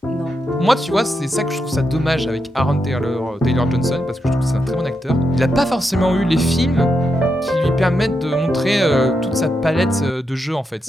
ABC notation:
X:1
M:4/4
L:1/16
Q:"Swing" 1/4=142
K:F
V:1 name="Grand piano"
z16 | z16 | z16 | z16 |
[Acf]3 e d2 c2 [FAc]3 A3 d2 | [EGc]3 d [Bce]8- [Bce]2 z2 |]
V:2 name="Grand piano" clef=bass
[C,E]4 [D,F]4 [E,G]4 [D,F]4 | [C,,C,]4 [B,EA]4 [G,,,G,,]4 [B,EA]4 | [F,,,F,,]4 [A,Fc]4 [C,,C,]4 [A,Fc]4 | [F,,,F,,]4 [B,Fd]4 [B,,,B,,]4 [E,,,E,,]4 |
[F,,,F,,]4 [A,C]4 [C,,C,]4 [A,C]4 | C,4 [B,,D]4 [A,,C]4 [G,,B,]4 |]